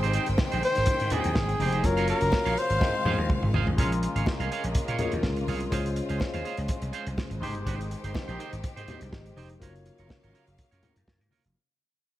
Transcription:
Already playing: G#1 D#3 G#3 C4 D#4 G#4 C5 G5
0.03 D#4 G4 C5, closed hi-hat
0.13 D#4 G4 C5, closed hi-hat, muted conga
0.26 G1, muted clean electric guitar stroke, closed hi-hat
0.38 muted clean electric guitar stroke, kick, snare, high conga
0.52 A#1 D#4 G4 C5, closed hi-hat
0.63 C5, closed hi-hat
0.75 G#1, muted clean electric guitar stroke, snare, closed hi-hat
0.86 muted clean electric guitar stroke, muted slap bass stroke, kick, closed hi-hat, muted conga
1.00 G#2, muted clean electric guitar stroke, closed hi-hat
1.10 D#4 G4 G#4 C5, closed hi-hat, low conga
1.24 D#2, muted clean electric guitar stroke, closed hi-hat
1.35 G#1, muted clean electric guitar stroke, kick, snare, high conga
1.49 muted clean electric guitar stroke, closed hi-hat
1.60 F1 D#4 G4 C5, open hi-hat, high conga
1.72 D#4 G4 C5, closed hi-hat
1.83 F#1 C#3 F#3 A#3 C#4 F4 F#4 A#4 C#5 F5, muted clean electric guitar stroke, kick, closed hi-hat, muted conga
1.97 A#4 C#5 F5, closed hi-hat
2.08 A#4 C#5 F5, closed hi-hat
2.21 F#1, closed hi-hat
2.32 muted clean electric guitar stroke, kick, snare, high conga
2.46 A#1 A#4 C#5 F5, closed hi-hat
2.57 C5, muted clean electric guitar stroke, closed hi-hat
2.70 G#1, muted clean electric guitar stroke, closed hi-hat
2.80 G#2 D#3 G#3 C4 D#4 F4 A#4, muted clean electric guitar stroke, kick, snare, muted conga
2.89 C5
2.94 muted clean electric guitar stroke
3.05 G#2 G#4 C5 F5, high tom, low conga
3.18 D#2, muted clean electric guitar stroke
3.30 kick, mid tom, high conga
3.42 G1, muted clean electric guitar stroke, mid tom
3.54 G#1 G#4 C5 F5, floor tom, high conga
3.67 A1, muted clean electric guitar stroke, floor tom
3.77 A#1 C#3 G#3 A#3 C#4 F4 G#4 A#4 C#5 F5, kick, closed hi-hat, muted conga
3.92 muted clean electric guitar stroke, closed hi-hat
4.03 muted clean electric guitar stroke, closed hi-hat
4.16 G#1 G#4 C#5 F5, closed hi-hat
4.26 muted clean electric guitar stroke, kick, snare, high conga
4.40 C2 G#4 C#5 F5, closed hi-hat
4.51 G#4 C#5 F5, closed hi-hat
4.64 A#1, muted clean electric guitar stroke, closed hi-hat
4.75 muted slap bass stroke, muted clean electric guitar stroke, kick, closed hi-hat, muted conga
4.88 A#2 G#4 C#5 F5, closed hi-hat
4.98 G#3 C#4 F4 G#4 A#4 C#5 F5, closed hi-hat, low conga
5.12 D#2, muted clean electric guitar stroke, closed hi-hat
5.23 C#2, muted clean electric guitar stroke, kick, snare, high conga
5.36 muted clean electric guitar stroke, closed hi-hat
5.47 C2 G#4 C#5 F5, open hi-hat, high conga
5.60 muted clean electric guitar stroke, closed hi-hat
5.70 C#2 C#3 G#3 C#4 F4 G#4 C5 F5, kick, closed hi-hat, muted conga
5.85 muted clean electric guitar stroke, closed hi-hat
5.96 muted clean electric guitar stroke, closed hi-hat, muted conga
6.09 C#2 G#4 C5 F5, closed hi-hat
6.20 muted clean electric guitar stroke, kick, snare, high conga
6.34 D#2 G#4 C5 F5, closed hi-hat
6.45 G#4 C5 F5, closed hi-hat
6.57 C#2, muted clean electric guitar stroke, closed hi-hat
6.68 muted clean electric guitar stroke, kick, closed hi-hat, muted conga
6.82 C2, muted clean electric guitar stroke, closed hi-hat
6.93 G#4 C5 F5, closed hi-hat
7.07 C2, muted clean electric guitar stroke, closed hi-hat
7.17 kick, snare, high conga
7.30 G#1, muted clean electric guitar stroke, closed hi-hat
7.40 G#1 D#3 G#3 D#4 G4 C5, open hi-hat, high conga
7.55 G1, muted clean electric guitar stroke, closed hi-hat
7.66 G#1 D#4 G4 C5, kick, closed hi-hat, muted conga
7.80 muted clean electric guitar stroke, closed hi-hat
7.91 muted clean electric guitar stroke, closed hi-hat
8.04 G1 D#4 G4 C5, closed hi-hat
8.14 muted clean electric guitar stroke, kick, snare, high conga
8.28 A#1 D#4 G4 C5, closed hi-hat
8.39 D#4 G4 C5, closed hi-hat
8.53 G#1, muted clean electric guitar stroke, closed hi-hat
8.63 muted clean electric guitar stroke, muted slap bass stroke, kick, closed hi-hat, muted conga
8.76 G#2 D#4 G4 C5, closed hi-hat
8.88 D#4 G4 C5, closed hi-hat, low conga
9.01 C2, muted clean electric guitar stroke, closed hi-hat
9.12 G#1 G4 D#5, muted clean electric guitar stroke, kick, snare, high conga
9.25 muted clean electric guitar stroke, closed hi-hat
9.37 F1 D#4 G4 C5, open hi-hat, high conga
9.50 muted clean electric guitar stroke, closed hi-hat
9.59 F#1 C#3 F#3 A#3 F4 F#4 A#4 C5 C#5 F5, kick, closed hi-hat, muted conga
9.68 C#5
9.75 muted clean electric guitar stroke, closed hi-hat
9.86 muted clean electric guitar stroke, closed hi-hat, muted conga
9.98 F#1 F4 A#4 C#5, closed hi-hat
10.09 muted clean electric guitar stroke, kick, snare, high conga
10.23 G#1 F4 A#4 C#5, closed hi-hat
10.34 F4 A#4 C#5, closed hi-hat
10.47 F#1, muted clean electric guitar stroke, closed hi-hat
10.58 muted clean electric guitar stroke, kick, closed hi-hat, muted conga
10.71 F#2 F4 A#4 C#5, closed hi-hat
10.83 F4 A#4 C#5, closed hi-hat, low conga
10.96 F#2, muted clean electric guitar stroke, closed hi-hat
11.07 F#2, kick, snare, high conga
11.20 G#2, muted clean electric guitar stroke, closed hi-hat
11.31 F4 A#4 C#5, open hi-hat, high conga
11.44 F1, muted clean electric guitar stroke, closed hi-hat

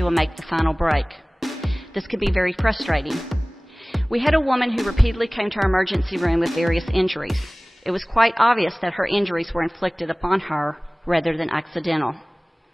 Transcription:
0.17 kick, closed hi-hat
0.38 closed hi-hat
0.59 kick
0.91 kick
1.43 snare
1.64 kick
2.26 kick
2.59 kick
2.80 snare
2.89 kick
3.10 snare
3.31 kick
3.94 kick
4.27 kick
4.78 snare
4.99 kick
5.62 kick
5.94 kick
6.15 snare
6.25 kick
6.46 snare
6.67 kick
6.88 kick
7.30 kick, crash

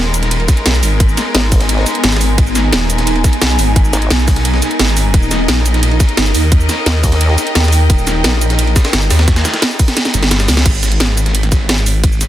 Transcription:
Already playing: D#1 G#3 B3 D#4 A#4
0.13 G#5, closed hi-hat, ride, shaker
0.23 snare, closed hi-hat
0.31 closed hi-hat, ride
0.40 ride
0.48 kick, snare, closed hi-hat, ride, shaker
0.57 closed hi-hat
0.66 B1, snare, closed hi-hat, ride
0.74 shaker
0.83 G#1, open hi-hat, ride, shaker
1.00 kick, closed hi-hat, ride
1.09 shaker
1.17 snare, closed hi-hat, ride, shaker
1.35 G#1, snare, closed hi-hat, ride
1.52 kick, closed hi-hat, open hi-hat, shaker
1.60 snare, closed hi-hat
1.69 closed hi-hat, ride
1.78 snare
1.86 snare, closed hi-hat, ride, shaker
1.95 closed hi-hat
2.04 G#1, snare, closed hi-hat, ride
2.12 snare, ride, shaker
2.16 snare, ride
2.21 open hi-hat, ride, shaker
2.38 G#1, kick, closed hi-hat, ride
2.47 shaker
2.55 snare, closed hi-hat, ride, shaker
2.73 D#1, snare, closed hi-hat, ride
2.90 closed hi-hat, ride, shaker
2.98 snare, closed hi-hat
3.07 closed hi-hat, ride
3.16 ride
3.24 kick, snare, closed hi-hat, ride, shaker
3.33 closed hi-hat
3.42 B1, snare, closed hi-hat, ride
3.50 shaker
3.59 G#1, open hi-hat, ride, shaker
3.76 kick, closed hi-hat, ride
3.85 shaker
3.93 G#1, snare, closed hi-hat, ride, shaker
4.02 closed hi-hat
4.10 B1, snare, closed hi-hat, ride
4.19 shaker
4.28 kick, snare, closed hi-hat, open hi-hat, shaker
4.36 snare, closed hi-hat
4.45 closed hi-hat, ride
4.54 snare
4.62 snare, closed hi-hat, ride, shaker
4.71 closed hi-hat
4.79 G#1, snare, closed hi-hat, ride
4.88 shaker
4.97 open hi-hat, ride, shaker
5.14 D#1 A#4 D#5, kick, closed hi-hat, ride
5.23 shaker
5.31 snare, closed hi-hat, ride, shaker
5.48 A#1, snare, closed hi-hat, ride
5.66 closed hi-hat, ride, shaker
5.72 G5, snare, closed hi-hat
5.83 closed hi-hat, ride
5.91 ride
6.00 kick, snare, closed hi-hat, ride, shaker
6.09 closed hi-hat
6.17 G1, snare, closed hi-hat, ride
6.26 shaker
6.35 D#2, open hi-hat, ride, shaker
6.52 kick, closed hi-hat, ride
6.60 shaker
6.69 snare, closed hi-hat, ride, shaker
6.86 D#2, snare, closed hi-hat, ride
7.04 kick, closed hi-hat, open hi-hat, shaker
7.12 snare, closed hi-hat
7.21 closed hi-hat, ride
7.29 snare
7.38 snare, closed hi-hat, ride, shaker
7.47 closed hi-hat
7.55 D#2, snare, closed hi-hat, ride
7.64 snare, ride, shaker
7.68 snare, ride
7.73 open hi-hat, ride, shaker
7.90 D#1, kick, closed hi-hat, ride
7.98 shaker
8.07 snare, closed hi-hat, ride, shaker
8.24 A#1, snare, closed hi-hat, ride
8.41 closed hi-hat, ride, shaker
8.50 snare, closed hi-hat
8.59 closed hi-hat, ride
8.67 ride
8.76 kick, snare, closed hi-hat, ride, shaker
8.85 snare, closed hi-hat, ride
8.93 G1, snare, closed hi-hat, ride
9.02 shaker
9.10 D#2, snare, open hi-hat, ride, shaker
9.19 snare, ride
9.28 kick, snare, closed hi-hat, ride
9.36 snare, ride, shaker
9.45 snare, closed hi-hat, ride, shaker
9.54 snare, closed hi-hat, ride
9.62 snare, closed hi-hat, ride
9.71 shaker
9.79 kick, closed hi-hat, open hi-hat, shaker
9.88 snare, closed hi-hat
9.97 snare, closed hi-hat, ride
10.05 snare, closed hi-hat, shaker
10.14 G1, snare, closed hi-hat, ride, shaker
10.23 snare, closed hi-hat
10.31 snare, closed hi-hat, ride
10.40 snare, ride, shaker
10.48 C#2, snare, open hi-hat, shaker
10.57 snare, ride
10.66 G#1, kick, closed hi-hat, ride, crash
10.74 shaker
10.83 snare, closed hi-hat, ride, shaker
10.92 closed hi-hat
11.00 snare, closed hi-hat, ride
11.17 closed hi-hat, ride, shaker
11.26 snare, closed hi-hat
11.35 closed hi-hat, ride
11.43 snare, closed hi-hat, ride
11.52 kick, snare, closed hi-hat, ride, shaker
11.69 snare, closed hi-hat, ride
11.78 shaker
11.86 open hi-hat, ride, shaker
12.04 G#1, kick, closed hi-hat, ride
12.12 shaker
12.21 snare, closed hi-hat, ride, shaker

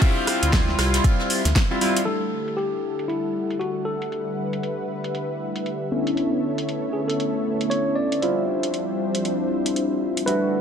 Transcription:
0.01 G3 C4 E4 F4, kick, closed hi-hat, open hi-hat
0.27 cross-stick, open hi-hat, ride
0.43 D2, closed hi-hat
0.53 kick, snare, closed hi-hat, ride
0.69 snare
0.78 C2, cross-stick, snare, open hi-hat, ride
0.94 snare, closed hi-hat, ride
1.04 kick, closed hi-hat, ride
1.19 snare
1.30 open hi-hat, ride
1.45 D2, snare, closed hi-hat, ride
1.56 kick, snare, closed hi-hat, ride
1.71 G3 C4 E4 F4, snare
1.81 G3 C4 E4 F4, open hi-hat, ride
1.97 closed hi-hat
2.05 D3 G3 A3 D4 E4 G4 A4 E5 F#5, closed hi-hat
2.48 closed hi-hat
2.57 G4, closed hi-hat
2.99 closed hi-hat
3.08 E4, closed hi-hat
3.51 closed hi-hat
3.60 F#4, closed hi-hat
3.85 A4
4.02 closed hi-hat
4.12 B4, closed hi-hat
4.53 closed hi-hat
4.63 closed hi-hat
5.04 closed hi-hat
5.15 closed hi-hat
5.56 closed hi-hat
5.66 closed hi-hat
5.91 A3 B3 C#4 D4 E4 A4 C#5
6.07 closed hi-hat
6.17 closed hi-hat
6.58 closed hi-hat
6.69 closed hi-hat
6.93 G#4
7.08 A4, closed hi-hat
7.20 closed hi-hat
7.61 closed hi-hat
7.70 C#5, closed hi-hat
7.96 D5
8.12 closed hi-hat
8.22 F3 G3 C4 D4 E4 F4 C5, closed hi-hat
8.63 closed hi-hat
8.74 closed hi-hat
9.15 closed hi-hat
9.25 closed hi-hat
9.66 closed hi-hat
9.76 closed hi-hat
10.17 closed hi-hat
10.26 D3 G3 A3 D4 E4 F#4 A4 B4, closed hi-hat

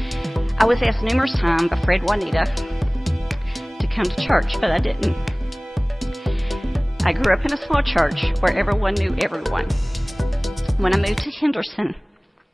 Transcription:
Already playing: E4 B4 G5
0.11 E1, closed hi-hat
0.24 closed hi-hat, mid tom
0.36 G3 E4 B4, kick
0.49 E1, closed hi-hat
0.60 G3 E4 B4, closed hi-hat, cowbell, high conga
0.74 E1
0.85 kick
1.10 E2, closed hi-hat
1.23 high conga
1.34 kick
1.47 cowbell
1.59 closed hi-hat
1.72 B1
1.83 kick
2.08 E1, closed hi-hat
2.21 closed hi-hat
2.33 G3 E4 B4, kick, high conga
2.46 E1, closed hi-hat, cowbell
2.57 G3 E4 B4, closed hi-hat
2.70 E1
2.82 kick
2.95 high conga
3.06 E2, closed hi-hat, mid tom
3.19 E1
3.31 finger snap, kick, cowbell
3.44 E1
3.55 closed hi-hat, high conga
3.80 kick
4.05 E1, closed hi-hat
4.18 closed hi-hat, mid tom, cowbell, high conga
4.29 G3 E4 B4, kick
4.42 E1, closed hi-hat
4.54 G3 E4 B4, closed hi-hat
4.67 E1
4.78 kick, high conga
5.03 E2, closed hi-hat, cowbell
5.16 E1
5.28 finger snap, kick
5.41 E1, high conga
5.52 closed hi-hat
5.77 kick
5.90 cowbell
6.01 E1, closed hi-hat, high conga
6.14 closed hi-hat
6.26 G3 E4 B4, kick
6.39 E1, closed hi-hat
6.50 G3 E4 B4, closed hi-hat
6.64 E1, high conga
6.75 kick, cowbell
7.00 E2, closed hi-hat, mid tom
7.13 E1
7.24 finger snap, kick, high conga
7.38 E1
7.49 closed hi-hat
7.62 cowbell
7.74 kick
7.87 high conga
7.98 E1, closed hi-hat
8.11 closed hi-hat, mid tom
8.23 G3 E4 B4, kick
8.36 E1, closed hi-hat
8.47 G3 E4 B4, closed hi-hat, cowbell, high conga
8.60 E1
8.72 kick
8.96 E2, closed hi-hat
9.10 E1, high conga
9.21 finger snap
9.34 cross-stick, cowbell
9.46 E1 G3 E4 B4, cross-stick, closed hi-hat
9.59 D1, cross-stick
9.70 E4, kick, crash, impact, shaker
9.95 E1, closed hi-hat
10.04 G5
10.08 B4, closed hi-hat, shaker
10.19 G3 E4 B4, kick, high conga, shaker
10.33 E1, closed hi-hat, cowbell
10.44 G3 E4 B4, closed hi-hat
10.57 E1, shaker
10.69 kick, shaker
10.82 high conga
10.93 E2, closed hi-hat, mid tom
11.06 E1, shaker
11.18 finger snap, kick, cowbell, shaker

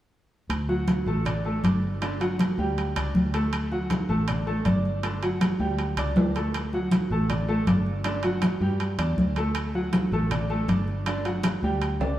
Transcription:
0.49 D2, high conga, high timbale
0.69 F#3 F#4 F#5, high conga
0.88 high conga, high timbale
1.06 A1 A3 A4 A5, high conga
1.25 D4 D5 D6, high conga, low conga, high timbale
1.44 A3 A4 A5, high conga
1.63 G1 D4 D5 D6, high conga, high timbale
1.83 high conga
2.01 D3 D4 D5, high conga, high timbale
2.20 F#3 F#4 F#5, high conga, high timbale
2.39 high conga, high timbale
2.58 D2 G3 G4 G5, high conga
2.77 high conga, high timbale
2.96 C#2 D4 D5 D6, high conga, high timbale
3.14 D2, high conga
3.34 A3 A4 A5, high conga, high timbale
3.53 high conga, high timbale
3.72 F#3 F#4 F#5, high conga
3.90 high conga, high timbale
4.09 A1 A3 A4 A5, high conga
4.28 D4 D5 D6, high conga, low conga, high timbale
4.47 A3 A4 A5, high conga
4.65 G1 D4 D5 D6, high conga, high timbale
4.85 high conga
5.03 D3 D4 D5, high conga, high timbale
5.23 F#3 F#4 F#5, high conga, high timbale
5.41 high conga, high timbale
5.59 D2 G3 G4 G5, high conga
5.79 high conga, high timbale
5.97 C#2 D4 D5 D6, high conga, high timbale
6.16 D2, high conga, low timbale
6.35 A3 A4 A5, high conga, high timbale
6.54 high conga, high timbale
6.73 F#3 F#4 F#5, high conga
6.92 high conga, high timbale
7.10 A1 A3 A4 A5, high conga
7.30 D4 D5 D6, high conga, low conga, high timbale
7.48 A3 A4 A5, high conga
7.67 G1 D4 D5 D6, high conga, high timbale
7.86 high conga
8.04 D3 D4 D5, high conga, high timbale
8.23 F#3 F#4 F#5, high conga, high timbale
8.42 high conga, high timbale
8.60 G2 G3 G4 G5, high conga
8.80 high conga, high timbale
8.98 E2 D4 D5 D6, high conga, high timbale
9.17 D2, high conga
9.36 A3 A4 A5, high conga, high timbale
9.55 high conga, high timbale
9.74 F#3 F#4 F#5, high conga
9.93 high conga, high timbale
10.12 A1 A3 A4 A5, high conga
10.31 D4 D5 D6, high conga, low conga, high timbale
10.50 A3 A4 A5, high conga
10.68 G1 D4 D5 D6, high conga, high timbale
10.88 high conga
11.06 D3 D4 D5, high conga, high timbale
11.25 F#3 F#4 F#5, high conga, high timbale
11.43 high conga, high timbale
11.62 D2 G3 G4 G5, high conga
11.82 high conga, high timbale
12.00 C#2 D4 D5 D6, high conga, high timbale

